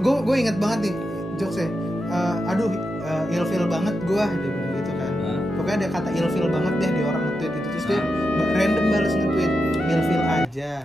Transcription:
Already playing: C#5
0.00 A1 E3 A3 C#4
1.51 D5
2.01 E3 A3 C#4 E5
3.01 E3 A3 C#4 C#5
3.99 F#1 F#3 A3 C#4 B4
4.73 A4
5.50 G#4
5.96 D2 F#3 A3 B3 A4
6.45 B4
7.42 D5
7.89 D#2 F#3 A3 C4 D#5
9.29 E5
9.80 E2 E3 A3 C#4 F#5

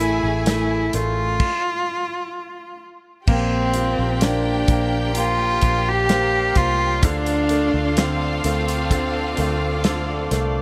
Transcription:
Already playing: A1 A3 E4 G#4 E5 G#5 C#6
0.00 A3 E4
0.23 A1
0.46 A3 E4 G#4, snare, closed hi-hat
0.93 A1 A3 C#4 F4, closed hi-hat
1.40 kick, crash
3.25 A#1 A#3 G4 A#4 D5 F5 G5 C6, kick, crash
3.29 C4
3.74 A#3 F4, closed hi-hat
3.99 A#1
4.21 A#3 D4 C5, snare, closed hi-hat
4.68 A#1 A#3 D4, kick, closed hi-hat
5.15 A#3 F4 C5, closed hi-hat
5.61 A#1 A#3 D4, kick, closed hi-hat
5.88 G4
6.09 A#3 C5, snare, closed hi-hat
6.55 C2 A#3 F4, kick, snare, closed hi-hat
7.02 D2 D3 D4 F4 A4 F5, kick, closed hi-hat
7.26 closed hi-hat
7.49 A3 D4, closed hi-hat
7.74 D2
7.97 D3 C4 A4, snare, closed hi-hat
8.44 D2 A3 C4, closed hi-hat
8.68 closed hi-hat
8.91 D3 A4, kick, closed hi-hat
9.37 D2 A3 C4, closed hi-hat
9.84 D3 A4, snare, closed hi-hat
10.31 C2 A3 D4, snare, closed hi-hat

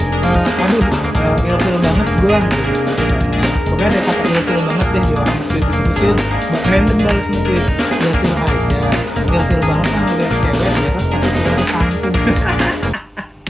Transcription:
Already playing: G#3 D4 G#4 A#4
0.00 F1, closed hi-hat
0.12 D4 G#4 A#4, closed hi-hat
0.23 A#3, closed hi-hat, open hi-hat
0.34 D#4, kick
0.45 A#3 D4 G#4 A#4, snare, closed hi-hat
0.58 G#4, snare, closed hi-hat
0.69 snare, clap, closed hi-hat
0.81 A#3 D4 G#4 A#4, kick
0.92 D2, snare, closed hi-hat
1.04 A#3, closed hi-hat
1.14 A#1 A#3 D4 G#4 A#4, kick, closed hi-hat
1.27 closed hi-hat
1.37 kick, closed hi-hat
1.49 D4 G#4 D5, closed hi-hat
1.60 F4, snare, clap, closed hi-hat
1.72 snare
1.82 F1 A#3, snare, closed hi-hat
1.95 D4 G#4 A#4, kick, closed hi-hat
2.06 A#3, closed hi-hat
2.18 kick
2.29 G#1 D4 G#4 A#4, closed hi-hat
2.41 G#3, closed hi-hat
2.52 A#4, snare, clap, closed hi-hat
2.64 A#3 D4 G#4 A#4
2.75 closed hi-hat
2.86 snare, closed hi-hat
2.97 A#1 A#3 D4 G#4 A#4, closed hi-hat
3.10 kick
3.20 kick, closed hi-hat
3.32 D4 G#4 D5, closed hi-hat
3.43 A#4, snare, clap, closed hi-hat
3.55 kick
3.66 F1, closed hi-hat
3.79 D4 G#4 A#4, closed hi-hat
3.89 A#3, snare, closed hi-hat, reverse cymbal
3.95 snare, closed hi-hat
4.01 D#4, snare, closed hi-hat
4.06 snare, closed hi-hat
4.12 A#3 D4 G#4 A#4, closed hi-hat
4.24 G#4, snare, closed hi-hat
4.35 clap, closed hi-hat
4.47 A#3 D4 G#4 A#4
4.58 closed hi-hat
4.70 A#3, closed hi-hat
4.81 A#1 A#3 D4 G#4 A#4, kick, closed hi-hat
4.94 closed hi-hat
5.03 kick, closed hi-hat, open hi-hat
5.16 D4 G#4 D5, closed hi-hat
5.26 F4, snare, clap, closed hi-hat
5.40 snare
5.50 F1 A#3, closed hi-hat, open hi-hat
5.62 D4 G#4 A#4, kick, closed hi-hat
5.72 A#3, closed hi-hat
5.85 kick
5.96 G#1 D4 G#4 A#4, closed hi-hat, open hi-hat
6.08 G#3, closed hi-hat
6.19 A#4, snare, clap, closed hi-hat
6.30 A#3 D4 G#4 A#4
6.41 closed hi-hat, open hi-hat
6.53 snare, closed hi-hat
6.64 A#1 A#3 D4 G#4 A#4, closed hi-hat
6.76 kick
6.87 kick, closed hi-hat, open hi-hat
6.99 D4 G#4 D5, closed hi-hat
7.10 A#4, kick, clap, closed hi-hat
7.33 F1, closed hi-hat, open hi-hat
7.45 D4 G#4 A#4, closed hi-hat
7.56 A#3, closed hi-hat, open hi-hat
7.68 D#4, kick
7.79 A#3 D4 G#4 A#4, snare, closed hi-hat, open hi-hat
7.91 G#4, snare, closed hi-hat
8.00 snare, clap, closed hi-hat
8.13 A#3 D4 G#4 A#4, kick
8.24 D2, snare, closed hi-hat, open hi-hat
8.36 A#3, closed hi-hat
8.47 A#1 A#3 D4 G#4 A#4, kick, closed hi-hat
8.60 closed hi-hat
8.70 kick, closed hi-hat, open hi-hat
8.82 D4 G#4 D5, closed hi-hat
8.92 F4, snare, clap, closed hi-hat
9.05 snare
9.16 F1 A#3, closed hi-hat, open hi-hat
9.28 D4 G#4 A#4, kick, closed hi-hat
9.38 A#3, closed hi-hat
9.51 kick
9.61 G#1 D4 G#4 A#4, closed hi-hat, open hi-hat
9.74 G#3, closed hi-hat
9.85 A#4, snare, clap, closed hi-hat
9.97 A#3 D4 G#4 A#4
10.07 closed hi-hat, open hi-hat
10.20 snare, closed hi-hat
10.30 A#1 A#3 D4 G#4 A#4, closed hi-hat
10.43 kick
10.53 snare, closed hi-hat, open hi-hat
10.60 snare, closed hi-hat
10.65 D4 G#4 D5, snare, closed hi-hat
10.71 snare, closed hi-hat
10.76 A#4, snare, clap, closed hi-hat
10.88 kick
10.99 F1, closed hi-hat, open hi-hat
11.11 D4 G#4 A#4, closed hi-hat
11.22 A#3, snare, closed hi-hat
11.34 D#4, snare, closed hi-hat
11.45 F1 A#3 D4 G#4 A#4, snare, closed hi-hat, open hi-hat
11.57 G#4, snare, closed hi-hat
11.68 clap, closed hi-hat
11.80 A#3 D4 G#4 A#4, kick
11.91 closed hi-hat, open hi-hat
12.03 A#3, closed hi-hat
12.14 A#1 A#3 D4 F4 G#4 A#4, kick, closed hi-hat
12.27 closed hi-hat
12.36 kick, closed hi-hat, open hi-hat
12.49 D4 G#4 D5, closed hi-hat
12.59 F4, snare, clap, closed hi-hat
12.71 snare
12.82 F1 A#3, closed hi-hat, open hi-hat

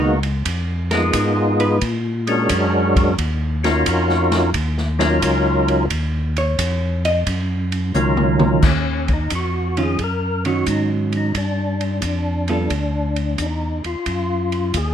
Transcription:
Already playing: C#2 D#3 G#3 A#3 B3 D#4 F#4
0.23 ride
0.45 F2, kick, ride
0.91 G#3 B3 D#4 F4 G#4 A#4, snare, ride
1.13 G#2, kick, hi-hat pedal, ride
1.60 B4, ride
1.81 A#2, kick, ride
2.27 G#3 C#4 D4 F#4 A#4, ride
2.49 F#2, kick, hi-hat pedal, ride
2.96 kick, ride
3.18 D#2, kick, ride
3.64 C#4 D#4 F4 F#4 A#4, snare, ride
3.86 F2, kick, hi-hat pedal, ride
4.09 snare
4.32 snare, ride
4.54 D#2, kick, ride
4.78 snare
4.99 F#3 C#4 D#4 F4 A#4, snare, ride
5.22 C#2, kick, hi-hat pedal, ride
5.68 ride
5.90 D#2, kick, ride
6.36 C#5, ride
6.59 F2, kick, hi-hat pedal, ride
7.05 D#5, ride
7.27 F#2, kick, ride
7.72 ride
7.94 C#2 F#3 C#4 D#4 F4 A#4, hi-hat pedal, mid tom
8.17 mid tom
8.40 mid tom
8.62 D#2, kick, snare, crash
8.67 C#4
9.08 kick, ride
9.13 D#4
9.30 F2, kick, hi-hat pedal, ride
9.35 F#4
9.77 D#3 C#4 F4, ride
9.83 G#4
9.99 F#2, kick, ride
10.04 A#4
10.45 D#3 F#3 C#4 F#4, ride
10.66 G#2 D#4, kick, hi-hat pedal, ride
11.12 ride
11.17 D#4
11.35 G2 D4, kick, ride
11.81 ride
12.02 F2, kick, hi-hat pedal, ride
12.48 G3 B3 F4 A4, ride
12.70 D2, kick, ride
13.16 ride
13.38 E2 D#4, kick, hi-hat pedal, ride
13.84 E2 F4, ride
14.06 F#2, kick, ride
14.52 ride
14.74 D#2 G#4, kick, hi-hat pedal, ride

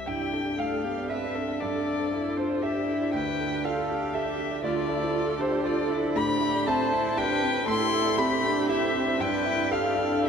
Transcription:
0.06 G2 E4 G4 G5
0.21 D5
0.32 D4 A4
0.45 G4
0.58 A3 A4 D5 F5
0.72 A4
0.84 B3 D4 G4
0.98 D5
1.09 C4 A4 B4 E5
1.24 D5
1.35 D4 A4
1.48 D5
1.60 G2 D4 A4 D5
1.75 A4
1.87 D5
2.00 C5
2.12 E4 D5
2.25 A4
2.37 D4 F4 C5
2.50 D5
2.62 G4 A4 E5
2.74 D5
2.87 D4 E4
3.01 D5
3.12 D2 D4 B4 G5
3.26 D5
3.39 A4
3.52 G4
3.64 F4 A4 D5 F5
3.77 A4
3.89 D4 G4
4.01 D5
4.13 G4 A4 E5
4.26 D5
4.38 D4
4.51 D5
4.63 D2 F4 D5
4.76 A4
4.89 E4 A4 D5
5.01 C5
5.14 F4 D5
5.26 A4
5.39 D4 G4 C5
5.52 D5
5.64 F4 A4 D5
5.76 D5
5.89 D4 E4
6.03 D5
6.15 A2 D4 G4 B5
6.27 C5
6.41 G4 E5
6.55 D5
6.66 C4 C5 E5 A5
6.80 C5
6.92 E4
7.05 C5
7.17 D4 G4 B4 G5
7.29 C5
7.42 C4 E4
7.55 C5
7.67 A2 E4 A4 C6
7.80 G4
7.92 A4 E5
8.05 D5
8.18 C4 G4 E5 B5
8.29 C5
8.42 D4 E4
8.56 C5
8.68 E4 G4 E5
8.82 C5
8.94 C4 E4
9.06 C5
9.19 G2 D4 B4 G5
9.32 D5
9.45 E4 E5
9.58 D5
9.71 G4 A4 E5 F5
9.84 D5
9.97 D4 E4
10.10 D5
10.23 G4 E5

